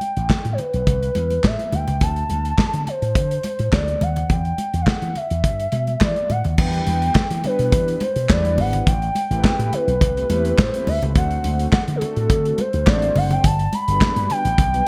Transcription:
Already playing: soft synth lead G5
0.01 closed hi-hat, high conga
0.17 slap bass A1, closed hi-hat
0.30 kick, snare, clap
0.45 slap bass A2, closed hi-hat
0.53 soft synth lead C5
0.58 soft synth lead B4, closed hi-hat, low conga
0.73 slap bass B1, closed hi-hat
0.87 slap bass C2, kick, closed hi-hat, muted conga
1.03 closed hi-hat
1.15 slap bass E2, closed hi-hat, muted conga, high conga
1.30 closed hi-hat, high conga
1.44 slap bass A2, soft synth lead E5, kick, snare, clap, muted conga, high conga
1.59 closed hi-hat
1.72 slap bass D2, soft synth lead G5, closed hi-hat, high conga, low conga
1.88 slap bass C#2, closed hi-hat, low conga
2.01 slap bass D2, soft synth lead A5, kick, closed hi-hat, muted conga
2.16 closed hi-hat
2.30 slap bass D2, closed hi-hat, muted conga, high conga
2.45 closed hi-hat
2.58 muted slap bass stroke, kick, snare, clap, muted conga
2.73 slap bass D3, closed hi-hat
2.87 soft synth lead C5, closed hi-hat, muted conga, low conga
3.02 slap bass A2, closed hi-hat
3.15 slap bass D3, kick, closed hi-hat, muted conga
3.31 closed hi-hat
3.43 closed hi-hat, muted conga, high conga
3.59 slap bass A2, closed hi-hat, high conga
3.73 slap bass D2, soft synth lead D5, kick, snare, clap, high conga
3.88 closed hi-hat
4.01 slap bass D#2, soft synth lead F#5, closed hi-hat, muted conga, high conga, low conga
4.16 closed hi-hat, low conga
4.29 slap bass E2, soft synth lead G5, kick, closed hi-hat, muted conga
4.45 closed hi-hat
4.58 closed hi-hat, muted conga, high conga
4.74 slap bass E2, closed hi-hat
4.81 soft synth lead F5
4.87 soft synth lead F#5, kick, snare, clap, muted conga
5.02 slap bass E3, closed hi-hat
5.15 soft synth lead E5, closed hi-hat, muted conga, low conga
5.30 slap bass E2, closed hi-hat
5.44 slap bass G2, kick, closed hi-hat
5.60 closed hi-hat
5.72 slap bass B2, closed hi-hat, muted conga, high conga
5.87 closed hi-hat, high conga
6.01 slap bass E3, soft synth lead D5, kick, snare, clap, muted conga, high conga
6.16 closed hi-hat
6.30 slap bass A2, soft synth lead F#5, closed hi-hat, muted conga, high conga, low conga
6.44 slap bass D#2, closed hi-hat, low conga
6.58 slap bass E2, analog polysynth G3 B3 D4 E4 B4, soft synth lead G5, kick, crash, muted conga
6.73 closed hi-hat
6.87 slap bass E2, closed hi-hat, high conga
7.02 closed hi-hat
7.15 kick, snare, clap, muted conga
7.30 slap bass E3, closed hi-hat
7.44 analog polysynth G3 B3 D4 E4 B4, soft synth lead B4, closed hi-hat, low conga
7.59 slap bass B2, closed hi-hat
7.72 slap bass E3, kick, closed hi-hat, muted conga
7.88 closed hi-hat
8.00 soft synth lead C5, closed hi-hat, high conga
8.16 slap bass B2, closed hi-hat
8.29 slap bass E2, analog polysynth G3 B3 D4 E4 B4, soft synth lead D5, kick, snare, clap, muted conga, high conga
8.45 closed hi-hat
8.58 slap bass G#1, soft synth lead F#5, open hi-hat, muted conga, high conga, low conga
8.73 closed hi-hat, low conga
8.87 slap bass A1, soft synth lead G5, kick, closed hi-hat
9.02 closed hi-hat
9.15 closed hi-hat, high conga
9.30 slap bass A1, analog polysynth A3 C4 E4 G4 A#4, closed hi-hat
9.37 analog polysynth B4
9.44 kick, snare, clap, muted conga
9.59 slap bass A2, closed hi-hat
9.73 soft synth lead B4, closed hi-hat, muted conga, low conga
9.88 slap bass B1, closed hi-hat
10.01 slap bass C2, kick, closed hi-hat, muted conga
10.16 analog polysynth A3 C4 E4 G4 B4, closed hi-hat
10.30 slap bass E2, analog polysynth A3 C4 E4 G4 B4, closed hi-hat, muted conga, high conga
10.45 closed hi-hat
10.58 slap bass A2, soft synth lead C5, kick, snare, clap, muted conga, high conga
10.73 analog polysynth A3 C4 E4 G4 B4, closed hi-hat
10.87 slap bass D2, soft synth lead E5, open hi-hat, muted conga, high conga, low conga
11.02 slap bass C#2, analog polysynth A3 C4 E4 G4 B4, closed hi-hat, low conga
11.15 slap bass D2, analog polysynth A3 C4 D4 F#4 C5, soft synth lead F#5, kick, closed hi-hat, muted conga
11.31 closed hi-hat
11.44 slap bass D2, closed hi-hat, muted conga, high conga
11.59 closed hi-hat
11.73 soft synth lead F#5, kick, snare, clap, muted conga
11.88 slap bass D3, closed hi-hat
11.96 soft synth lead G#4
12.01 analog polysynth A3 C4 D4 F#4 A4, soft synth lead A4, closed hi-hat, muted conga, low conga
12.16 slap bass A2, closed hi-hat
12.30 slap bass D3, kick, closed hi-hat, muted conga
12.45 closed hi-hat
12.58 soft synth lead C5, closed hi-hat, muted conga, high conga
12.73 slap bass D2, closed hi-hat
12.87 slap bass A1, analog polysynth A3 C4 D4 F#4 C5, soft synth lead D5, kick, snare, clap, muted conga, high conga
13.02 closed hi-hat
13.16 slap bass F#1, soft synth lead F#5, open hi-hat, high conga, low conga
13.30 soft synth lead G5, closed hi-hat, low conga
13.44 slap bass G1, soft synth lead A5, kick, closed hi-hat
13.59 closed hi-hat
13.73 soft synth lead B5, closed hi-hat, muted conga, high conga
13.87 slap bass G1, analog polysynth G3 B3 D4 F#4 A4, closed hi-hat
13.95 analog polysynth B4
14.01 kick, snare, clap, muted conga
14.16 slap bass G2, closed hi-hat
14.30 soft synth lead G5, closed hi-hat, muted conga, low conga
14.45 slap bass A1, closed hi-hat
14.58 slap bass B1, kick, closed hi-hat
14.73 analog polysynth G3 B3 D4 F#4 B4, closed hi-hat

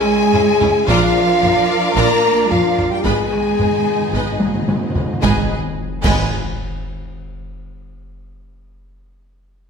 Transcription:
Already playing: cello section G#3, string section C#4 E4 G#4 E5, french horn section G#4, flute section G#5, violin section G#5
0.33 double bass section C#2, viola section C#4 E4, violin section C#5 E5, taiko low-mid
0.61 double bass section C#2, viola section C#4 E4, violin section G#4 C#5, taiko low-mid
0.88 double bass section A#1, cello section F3, string section D4 F4 A#4 D5, viola section D4 F4, french horn section F4, violin section D5 F5 A#5, flute section F5, taiko
1.42 double bass section A#1, viola section D4 F4, violin section A#4 F5, taiko low-mid
1.96 double bass section A#1, cello section A#3, viola section D4 F4, french horn section A#4, violin section D5 A#5, flute section A#5, taiko
2.50 double bass section A#1, cello section F3, viola section D4 F4, french horn section F4, violin section A#4 F5, flute section F5, taiko low-mid
2.77 double bass section A#1, viola section D4 F4, violin section F4 D5, taiko low-mid
2.90 cello section G3, french horn section G4, flute section G5, violin section G5
3.03 double bass section G#1, cello section G#3, string section B3 D#4 G#4 D#5, viola section B3 B4, french horn section G#4, violin section D#5 G#5 B5, flute section G#5, taiko
3.13 timpani G#2
3.20 timpani G#2
3.27 timpani G#2
3.33 timpani G#2, taiko rim
3.42 timpani G#2
3.50 timpani G#2
3.56 double bass section G#1, timpani G#2, viola section B3 B4, violin section B4 G#5, taiko low-mid
3.64 timpani G#2
3.71 timpani G#2
3.78 timpani G#2
3.86 timpani G#2
3.94 timpani G#2
4.01 timpani G#2
4.08 timpani G#2
4.13 double bass section G#1, timpani G#2, viola section B3 B4, violin section D#5 B5, taiko
4.24 timpani G#2
4.31 timpani G#2
4.39 timpani G#2, taiko high
4.47 timpani G#2
4.54 timpani G#2
4.62 timpani G#2
4.67 double bass section G#1, timpani G#2, viola section B3 B4, violin section B4 G#5, taiko high
4.76 timpani G#2
4.83 timpani G#2
4.90 timpani G#2
4.94 double bass section G#1, timpani G#2, viola section B3 B4, violin section G#4 D#5, taiko low
5.06 timpani G#2
5.13 timpani G#2
5.20 double bass section G#1, timpani G#2, cello section G#3, string section B3 D#4 G#4 D#5, viola section B3 B4, french horn section G#4, violin section D#5 G#5 B5, flute section G#5, concert bass drum, snare, taiko, impact
6.02 double bass section G#1, timpani G#2, cello section G#3, viola section B3 B4, violin section D#5 G#5 B5, flute section G#5, concert bass drum, taiko, crash

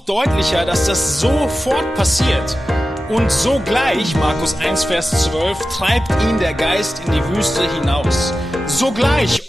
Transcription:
0.25 grand piano D#2 D#3 D#4 G4 A#4 D#5, kick, closed hi-hat
0.53 closed hi-hat
0.74 grand piano D#4 G4 A#4 C5, kick, cross-stick, closed hi-hat
1.02 closed hi-hat
1.22 grand piano D#4 G4 A#4 D#5, kick, closed hi-hat
1.50 cross-stick, closed hi-hat
1.71 grand piano D#4 G4 A#4 C5, cross-stick, closed hi-hat
1.99 kick, closed hi-hat
2.19 grand piano C2 C3 D#4 G4 C5 D#5, kick, closed hi-hat
2.49 closed hi-hat
2.68 grand piano D#4 G4 C5 F5, kick, cross-stick, closed hi-hat
2.97 closed hi-hat
3.17 grand piano C2 C3 E4 G#4 A#4 C5, kick, closed hi-hat
3.46 cross-stick, closed hi-hat
3.66 grand piano E4 G#4 A#4 C5, snare, closed hi-hat
3.95 closed hi-hat, mid tom
4.05 floor tom
4.15 grand piano D#2 D#3 D#4 G4 A#4 D#5, kick, closed hi-hat, crash
4.44 closed hi-hat
4.63 grand piano D#4 G4 A#4 D#5, cross-stick, closed hi-hat
4.92 cross-stick, closed hi-hat
5.12 grand piano D#4 G4 A#4 F5, kick, closed hi-hat
5.40 grand piano G5 A#5, closed hi-hat
5.60 grand piano C6, cross-stick, closed hi-hat
5.88 grand piano G5 A#5, kick, closed hi-hat
6.10 grand piano C2 C3 D#4 G4 C5 D#5, kick, closed hi-hat
6.38 closed hi-hat
6.58 grand piano D#4 G4 C5 D#5, cross-stick, closed hi-hat
6.87 closed hi-hat
7.06 grand piano C2 C3 E4 G#4 A#4 C5, kick, closed hi-hat
7.35 grand piano E4 G#4 A#4 D5, closed hi-hat
7.55 grand piano E4 G#4 A#4 C5, cross-stick, closed hi-hat
7.83 kick, closed hi-hat
8.04 grand piano F1 F2 C4 F4 G#4 C5, kick, closed hi-hat
8.33 closed hi-hat
8.53 grand piano C4 F4 G#4 C5, cross-stick, closed hi-hat
8.81 cross-stick, closed hi-hat
9.01 grand piano A#1 A#2 C4 D#4 G#4 A#4, kick, closed hi-hat
9.29 grand piano C4 D#4 G#4 A#4, closed hi-hat

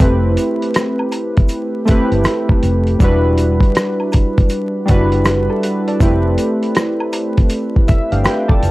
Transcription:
Already playing: synth keys A3 C4
0.00 fingered electric bass F1, synth keys E4 G4 B4, kick, closed hi-hat, shaker
0.37 closed hi-hat, shaker
0.62 closed hi-hat
0.74 cross-stick, closed hi-hat, shaker
0.99 high woodblock
1.12 closed hi-hat, high woodblock, shaker
1.37 kick, closed hi-hat
1.48 closed hi-hat, shaker
1.85 synth keys A3 C4 E4 G4, kick, closed hi-hat, shaker
1.90 synth keys B4
2.12 fingered electric bass G1, closed hi-hat
2.24 cross-stick, closed hi-hat, shaker
2.49 kick, high woodblock
2.63 fingered electric bass F1, closed hi-hat, shaker
2.87 closed hi-hat
2.99 fingered electric bass E1, synth keys G3 D4 E4 F#4, kick, closed hi-hat, shaker
3.04 synth keys B4
3.38 closed hi-hat, shaker
3.60 kick, closed hi-hat
3.75 cross-stick, closed hi-hat, shaker
4.00 high woodblock
4.12 kick, closed hi-hat, high woodblock, shaker
4.38 kick, closed hi-hat
4.49 closed hi-hat, shaker
4.86 synth keys G3 D4 E4, kick, closed hi-hat, shaker
4.90 fingered electric bass F#1, synth keys F#4 B4
5.12 closed hi-hat
5.25 cross-stick, closed hi-hat, shaker
5.50 synth keys E4 A4, high woodblock
5.63 synth keys F#4 B4, closed hi-hat, shaker
5.88 synth keys A4 D5, closed hi-hat
6.00 fingered electric bass F1, synth keys A3 C4 E4 G4, kick, closed hi-hat, shaker
6.05 synth keys B4
6.38 closed hi-hat, shaker
6.63 closed hi-hat
6.75 cross-stick, closed hi-hat, shaker
7.00 high woodblock
7.13 closed hi-hat, high woodblock, shaker
7.37 kick, closed hi-hat
7.49 closed hi-hat, shaker
7.76 kick
7.88 synth keys E5, kick, closed hi-hat, shaker
8.12 fingered electric bass G1, synth keys D4 G4 F5, closed hi-hat
8.24 synth keys F4 B4 G5, cross-stick, closed hi-hat, shaker
8.48 synth keys A4 D5 A5, kick, high woodblock
8.63 fingered electric bass F1, closed hi-hat, shaker

